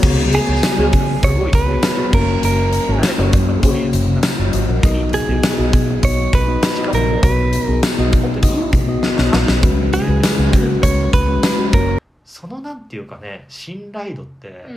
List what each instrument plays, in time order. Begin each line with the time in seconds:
0.02 fingered electric bass C#2, fm electric piano C#3 B3 F#4 G#4 C#5, kick, crash
0.33 clean electric guitar G#4, closed hi-hat
0.47 fingered electric bass C#2, fm electric piano B3 F#4 G#4 C#5
0.63 snare, closed hi-hat, tambourine
0.77 fingered electric bass C#2, fm electric piano B3 F#4 G#4 C#5
0.93 fingered electric bass C#3, kick, closed hi-hat
1.22 fingered electric bass C#2, fm electric piano B3 F#4 G#4 C#5, clean electric guitar C#5, kick, closed hi-hat
1.53 fingered electric bass C#2, clean electric guitar B4, kick, closed hi-hat
1.67 fm electric piano B3 F#4 G#4 C#5
1.83 snare, closed hi-hat, tambourine
1.97 fm electric piano B3 F#4 G#4 C#5
2.12 fingered electric bass F#1, fm electric piano A#3 C#4 F#4 C#5, clean electric guitar A#4, kick, crash
2.43 fingered electric bass F#1, clean electric guitar A#4, closed hi-hat
2.73 closed hi-hat
2.88 fingered electric bass G#1, fm electric piano A#3 C#4 F#4 C#5
3.03 snare, closed hi-hat, tambourine
3.17 fingered electric bass F#1, fm electric piano A#3 C#4 F#4 C#5
3.33 fingered electric bass F#2, kick, closed hi-hat
3.62 fm electric piano A#3 C#4 F#4 C5, kick, closed hi-hat
3.70 fm electric piano C#5
3.93 fingered electric bass F#1, closed hi-hat
4.23 snare, closed hi-hat, tambourine
4.38 fingered electric bass F#1, fm electric piano F4 C#5
4.53 fingered electric bass G#1, fm electric piano F#4 D#5, closed hi-hat
4.69 fingered electric bass A#1, fm electric piano A#4 F#5
4.83 fingered electric bass B1, fm electric piano B2 B3 D#4 F#4 D#5, kick, closed hi-hat
5.13 clean electric guitar G#4, closed hi-hat
5.28 fingered electric bass B1, fm electric piano B3 D#4 F#4 D#5
5.43 snare, closed hi-hat, tambourine
5.57 fingered electric bass B1, fm electric piano B3 D#4 F#4 D#5
5.73 fingered electric bass B2, kick, closed hi-hat
6.02 fingered electric bass B1, fm electric piano B3 D#4 F#4 D#5, clean electric guitar C#5, kick, closed hi-hat
6.33 fingered electric bass B1, clean electric guitar B4, kick, closed hi-hat
6.48 fm electric piano B3 D#4 F#4 D#5
6.63 snare, closed hi-hat, tambourine
6.77 fm electric piano B3 D#4 F#4 D#5
6.93 fingered electric bass A#1, clean electric guitar A#4, closed hi-hat
7.23 fingered electric bass B1, fm electric piano B2 B3 D#4 F#4 C#5, clean electric guitar B4, kick, closed hi-hat
7.53 closed hi-hat
7.64 fingered electric bass B1, fm electric piano B3 D#4, clean electric guitar A#4
7.68 fm electric piano F#4 G#4
7.83 snare, closed hi-hat, tambourine
7.98 fingered electric bass B1, fm electric piano B3 D#4 F#4 D#5
8.13 fingered electric bass B2, kick, closed hi-hat
8.42 fm electric piano B3 D#4 F#4 D#5, kick, closed hi-hat
8.73 fingered electric bass B2, kick, closed hi-hat
8.87 fm electric piano B3 D#4 F#4 D#5
9.03 snare
9.18 fingered electric bass B1, fm electric piano B3 D#4 F#4 C#5, snare
9.25 fm electric piano D#5
9.33 fingered electric bass A#1, snare
9.48 fingered electric bass B1, snare
9.62 fingered electric bass C#2, fm electric piano C#3 G#3 C#4 F#4 B4, kick, closed hi-hat
9.93 clean electric guitar G#4, closed hi-hat
10.07 fingered electric bass C#2, fm electric piano G#3 C#4 F#4 B4
10.23 snare, closed hi-hat, tambourine
10.38 fingered electric bass C#2, fm electric piano G#3 C#4 F#4 B4
10.53 fingered electric bass C#3, kick, closed hi-hat
10.60 clean electric guitar F#4
10.82 fingered electric bass C#2, fm electric piano G#3 C#4 F#4 B4, clean electric guitar C#5, kick, closed hi-hat
11.13 fingered electric bass C#2, clean electric guitar B4, kick, closed hi-hat
11.27 fm electric piano G#3 C#4 F#4 B4
11.43 snare, closed hi-hat, tambourine
11.58 fm electric piano G#3 C#4 F#4 B4
11.73 fingered electric bass F#1, fm electric piano A#3 C#4 F#4 C#5, clean electric guitar A#4, kick, closed hi-hat